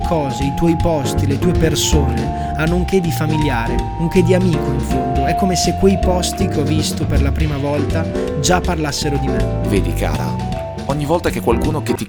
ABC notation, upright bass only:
X:1
M:4/4
L:1/8
Q:"Swing" 1/4=160
K:Fm
V:1 name="Upright bass" clef=bass
E,,2 F,,2 A,,2 G,,2 | F,,2 E,,2 =D,,2 C,, z | B,,,2 G,,,2 =A,,,2 B,,,2 | C,,2 =D,,2 E,,2 F,,2 |
=D,,2 G,,2 ^F,,2 D,,2 | [K:G] G,,2 F,, z E,,2 D,,2 | B,,,2 A,,,2 G,,,2 B,,,2 | D,,2 E,,2 F,,2 A,,2 |]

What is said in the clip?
cose, i tuoi posti, le tue persone hanno un che di familiare, un che di amico in fondo. È come se quei posti che ho visto per la prima volta già parlassero di me. Vedi, cara, ogni volta che qualcuno che ti